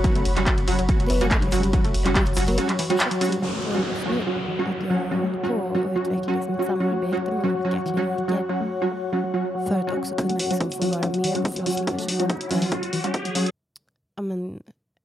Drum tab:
RD |xxxxxxxxxxxxxxxx|xxxxxxxxxxxxxxxx|----------------|----------------|
HH |xxoxxxoxxxoxxxox|xxoxxxooxxoxxxox|----------------|----------------|
CP |---xx-------x---|---xx----x--x---|----------------|----------------|
BD |o---o---o---o---|o---o-----------|----------------|----------------|

RD |----------------|----------------|----------------|----------------|
HH |----------------|----------------|xxoxxxoxxxoxxxox|xxoxxxooxxoxxxox|
CP |----------------|----------------|----------------|----------------|
BD |----------------|----------------|o---o---o---o---|o---o---o---o---|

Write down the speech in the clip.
Mm. Mm. Och det är väl liksom ett nytt steg i mitt projekt som jag håller på med just nu. Att jag håller på att utveckla liksom ett samarbete med olika kliniker för att också kunna liksom få vara med på förlossningar som inte ja, men,